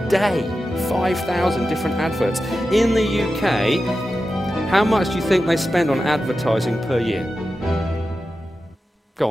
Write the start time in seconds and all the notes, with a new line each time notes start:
Already playing: A3 B3 B4 F#6
0.03 D#2 D#3 A3 F#4 B4 D#5
0.25 D#2 A3 F#4 B4
0.48 D#2 F#3 A3 F#4 B4 F#5
0.70 E2 G3 B3 E4 B4 E5 G5 E6
0.92 E2 G3 E4 B4 E5
1.15 E2 G3 E4 B4 E5
1.37 E2 G3 E4 B4 E5
1.59 E2 G3 E4 B4 E5
1.82 E2 G3 E4 B4 E5
2.04 C2 E3 A3 C4 C5 A5 E6
2.50 E3 B3 E4 A4 E5 B5
2.73 C2 E3 C4 A4 C6
3.07 D4 D6
3.18 E3 E4 A4 E5 E6
3.40 B1 F#3 B3 D#4 B4 D#6
3.85 F#3 B3 D#4 B4 D#5 B5
4.07 F#1 F#3 A3 B3 F#5 D#6
4.31 G3 G5
4.51 F#3 A3 D#4 B4 D#5 A5
4.74 C2 E3 G3 C4 C5 G5 E6
5.20 D3 E3 E4 G4 C5 D5
5.44 A1 E3 F#3 A3 C4 C5 E5 F#6
5.79 G3
5.90 F#3 E4 F#4 C5 F#5
6.14 B1 D#3 F#3 A3 D#4 B4 D#5
6.51 G3 G5
6.62 F#3 D#4 F#4 A4 F#5
6.86 F#1 D#3 F#3 A3 D#4 B4 F#5 F#6
7.36 F#3 D#4 F#4 A4
7.61 E2 E3 G3 E4 G4 B4 E5 E6